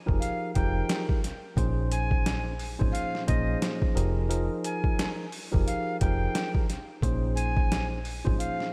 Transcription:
0.06 F1 F3 D#4 G4 G#4 A#4, kick
0.20 F5, closed hi-hat
0.54 F1 F3 D#4 G4 G#4 A#4 G5, kick, closed hi-hat
0.89 snare, closed hi-hat
1.09 kick
1.24 snare, closed hi-hat
1.57 A#1 A#2 F3 C#4 D#4 G#4 C5, kick, closed hi-hat
1.91 G#5, closed hi-hat
2.11 kick
2.26 snare, closed hi-hat
2.59 open hi-hat
2.79 G#1 A#2 F3 C#4 D#4 G#4 C5, kick
2.92 F5, closed hi-hat
3.15 snare
3.27 A#1 A#2 F3 C#4 D#4 G#4 C5 D#5, kick, closed hi-hat
3.62 snare, closed hi-hat
3.82 kick
3.95 F1 F3 D#4 G4 G#4 A#4, closed hi-hat
4.29 F3 D#4 F4 G#4 A#4, closed hi-hat
4.64 G#5, closed hi-hat
4.84 kick
4.99 snare, closed hi-hat
5.32 open hi-hat
5.51 F1 F3 D#4 G4 G#4 A#4, kick
5.66 F5, closed hi-hat
6.00 F1 F3 D#4 G4 G#4 A#4 G5, kick, closed hi-hat
6.35 snare, closed hi-hat
6.55 kick
6.70 snare, closed hi-hat
7.02 A#1 A#2 F3 C#4 D#4 G#4 C5, kick, closed hi-hat
7.35 G#5, closed hi-hat
7.57 kick
7.72 snare, closed hi-hat
8.05 open hi-hat
8.24 G#1 A#2 F3 C#4 D#4 G#4 C5, kick
8.39 F5, closed hi-hat
8.60 snare

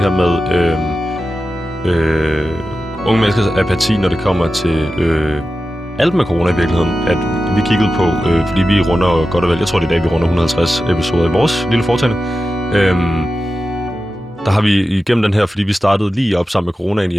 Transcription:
Already playing: B1 B2 F#3 D4 F#4 D5
1.18 B1 B2 G3 E4 B4
2.98 A#1 A#2 F#3 C#4 E4 C#5
4.29 D5
4.73 B1 B2 F#3 B3 D4
6.47 A1 A2 F#3 B3 D#4 F#5
8.23 G1 G2 B3 E4 E5
9.15 F#1 F#2 A#3 C#4 F#4
10.09 B1 B2 B3 D4 F#4 B4
13.92 A2
14.15 B2
14.38 C#3 C#4 F#4 A4

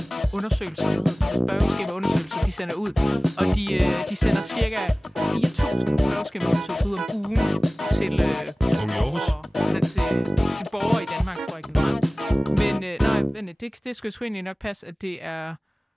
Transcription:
0.11 E3 B3 E4, closed hi-hat
0.23 muted overdriven electric guitar stroke, kick, open hi-hat
0.39 muted overdriven electric guitar stroke, closed hi-hat
0.51 muted overdriven electric guitar stroke, kick, snare, closed hi-hat
0.67 G#1, muted overdriven electric guitar stroke, closed hi-hat
0.78 G#1 E3 B3 D#4, closed hi-hat
0.94 muted overdriven electric guitar stroke, closed hi-hat
1.06 muted overdriven electric guitar stroke, snare, tambourine
1.21 E3 B3 D#4, kick, closed hi-hat
1.33 B1, muted overdriven electric guitar stroke, closed hi-hat
1.48 G1, muted overdriven electric guitar stroke, closed hi-hat
1.60 F#1 A#3 E4 G#4, kick, closed hi-hat
1.76 closed hi-hat
1.87 muted overdriven electric guitar stroke, closed hi-hat
2.03 F#1 A#3 E4 A#4, closed hi-hat
2.15 muted overdriven electric guitar stroke, snare, tambourine
2.31 A#3 E4 A#4, closed hi-hat
2.43 muted overdriven electric guitar stroke, kick, open hi-hat
2.58 muted overdriven electric guitar stroke, closed hi-hat
2.69 muted overdriven electric guitar stroke, snare, closed hi-hat
2.85 C#2, muted overdriven electric guitar stroke, closed hi-hat
2.96 C#2 A#3 E4 G#4, kick, closed hi-hat
3.12 muted overdriven electric guitar stroke, closed hi-hat
3.24 muted overdriven electric guitar stroke, snare, tambourine
3.39 F#2 A#3 E4 G#4, closed hi-hat
3.52 muted overdriven electric guitar stroke, kick, closed hi-hat
3.67 D2, muted overdriven electric guitar stroke, closed hi-hat
3.79 C#2 E3 B3 D#4, kick, crash
3.95 closed hi-hat
4.07 muted overdriven electric guitar stroke, closed hi-hat
4.21 B1 E3 B3 E4, kick, closed hi-hat
4.33 E4 G#4 B4, muted overdriven electric guitar stroke, snare, tambourine
4.49 E3 B3 E4, closed hi-hat
4.61 muted overdriven electric guitar stroke, kick, open hi-hat
4.76 E4 G#4 B4, muted overdriven electric guitar stroke, closed hi-hat
4.88 muted overdriven electric guitar stroke, kick, snare, closed hi-hat
5.04 G#1, muted overdriven electric guitar stroke, closed hi-hat
5.15 G#1 E3 B3 D#4 E4 G#4 B4, closed hi-hat
5.32 muted overdriven electric guitar stroke, closed hi-hat
5.43 muted overdriven electric guitar stroke, snare, tambourine
5.59 E3 B3 D#4 E4 G#4 B4, kick, closed hi-hat
5.71 B1, muted overdriven electric guitar stroke, closed hi-hat
5.87 D2, muted overdriven electric guitar stroke, closed hi-hat
5.98 C#2 E3 B3 D#4, kick, closed hi-hat
6.14 closed hi-hat
6.25 muted overdriven electric guitar stroke, closed hi-hat
6.40 B1 E3 B3 E4, closed hi-hat
6.53 E4 G#4 B4, muted overdriven electric guitar stroke, snare, tambourine
6.69 E3 B3 E4, closed hi-hat
6.81 muted overdriven electric guitar stroke, kick, open hi-hat
6.96 E4 G#4 B4, muted overdriven electric guitar stroke, closed hi-hat
7.08 muted overdriven electric guitar stroke, snare, closed hi-hat
7.23 G#1, muted overdriven electric guitar stroke, closed hi-hat
7.36 G#1 E3 B3 D#4 E4 G#4 B4, kick, closed hi-hat
7.51 muted overdriven electric guitar stroke, closed hi-hat
7.63 muted overdriven electric guitar stroke, snare, tambourine
7.79 E3 B3 D#4 E4 G#4 B4, closed hi-hat
7.91 G#1, muted overdriven electric guitar stroke, kick, closed hi-hat
8.06 D2, muted overdriven electric guitar stroke, closed hi-hat
8.18 C#2 E3 B3 D#4, kick, closed hi-hat
8.34 closed hi-hat
8.46 muted overdriven electric guitar stroke, closed hi-hat
8.61 B1 E3 B3 E4, kick, closed hi-hat
8.72 E4 G#4 B4, muted overdriven electric guitar stroke, snare, tambourine
8.88 E3 B3 E4, closed hi-hat
9.00 muted overdriven electric guitar stroke, kick, open hi-hat
9.15 E4 G#4 B4, muted overdriven electric guitar stroke, closed hi-hat
9.27 muted overdriven electric guitar stroke, kick, closed hi-hat
9.43 G#1, muted overdriven electric guitar stroke, closed hi-hat
9.55 G#1 E3 B3 D#4 E4 G#4 B4, closed hi-hat
9.71 muted overdriven electric guitar stroke, closed hi-hat
9.82 muted overdriven electric guitar stroke, snare, tambourine
9.98 E3 B3 D#4 E4 G#4 B4, kick, closed hi-hat
10.09 B1, muted overdriven electric guitar stroke, closed hi-hat
10.25 G1, muted overdriven electric guitar stroke, closed hi-hat
10.37 F#1 A#3 E4 G#4, kick, closed hi-hat
10.53 closed hi-hat
10.65 muted overdriven electric guitar stroke, closed hi-hat
10.80 E1 A#3 E4 A#4, closed hi-hat
10.92 C#4 E4 A#4, muted overdriven electric guitar stroke, snare, tambourine
11.07 A#3 E4 A#4, closed hi-hat
11.20 muted overdriven electric guitar stroke, kick, open hi-hat
11.35 C#4 E4 A#4, muted overdriven electric guitar stroke, closed hi-hat
11.48 muted overdriven electric guitar stroke, snare, closed hi-hat
11.63 C#2, muted overdriven electric guitar stroke, closed hi-hat
11.75 C#2 A#3 C#4 E4 G#4 A#4, kick, closed hi-hat
11.91 muted overdriven electric guitar stroke, closed hi-hat
12.02 muted overdriven electric guitar stroke, snare, tambourine
12.18 A#3 C#4 E4 G#4 A#4, closed hi-hat
12.30 C#2, muted overdriven electric guitar stroke, kick, closed hi-hat
12.46 D2, muted overdriven electric guitar stroke, closed hi-hat
12.57 C#2 E3 G#3 B3 D#4 E4 B4, kick, snare, tambourine
13.00 C#2 E3 G#3 B3 D#4 E4 B4, kick, crash, tambourine

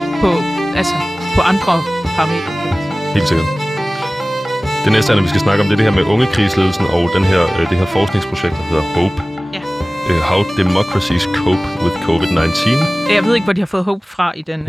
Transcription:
Already playing: D2 F3 A3 C4 D4 F4
0.13 E4, bodhran
0.23 bodhran
0.31 F3 A3 D4 A4, bodhran
0.57 G4
0.74 F2 F4, bodhran
1.00 A4
1.17 F3 A3 C4 A4, bodhran
1.43 bodhran
1.52 bodhran
1.61 F3 A3 C4 C5, bodhran
1.86 B4
2.04 G2 A4, bodhran
2.30 G4
2.47 D3 G3 B3 F4, bodhran
2.72 E4, bodhran
2.82 bodhran
2.90 D3 G3 B3 A4, bodhran
3.15 B4
3.33 C3 C5, bodhran
3.58 A4
3.76 G3 C4 E4 G4, bodhran
4.02 B4, bodhran
4.11 bodhran
4.20 G3 C4 E4 C5, bodhran
4.45 B4, bodhran
4.63 D3 A4, bodhran
4.89 G4
5.06 A3 D4 F4, bodhran
5.32 E4, bodhran
5.41 bodhran
5.50 A3 D4 F4 A4, bodhran
5.75 G4
5.92 E2 E4, bodhran
6.18 G4
6.35 G3 B3 E4 G4, bodhran
6.61 bodhran
6.71 bodhran
6.78 G3 B3 E4 B4, bodhran
7.05 B4
7.22 C2 A4, bodhran
7.47 G4
7.65 G3 C4 E4 F4, bodhran
7.90 E4
8.00 bodhran
8.07 G3 C4 E4 G4, bodhran
8.33 G4
8.51 D2 A4, bodhran
8.94 A3 D4 F4, bodhran
9.20 bodhran
9.29 bodhran
9.37 A3 D4 F4, bodhran
9.63 B4
9.80 C2 C5, bodhran
10.23 C4 D4 E4, bodhran
10.49 D5
10.66 C4 D4 E4 D5, bodhran
10.79 bodhran
10.91 C5, bodhran
11.01 bodhran
11.09 G1 G2 B4, bodhran
11.36 A4
11.51 G3 B3 D4 G4, bodhran
11.78 B4
11.94 G3 B3 D4 A4, bodhran
12.08 bodhran
12.20 E5, bodhran
12.37 D1 D2 D5, bodhran
12.80 F3 C4 D4, bodhran
13.06 C5
13.23 F3 C4 D4 A4, bodhran
13.36 bodhran

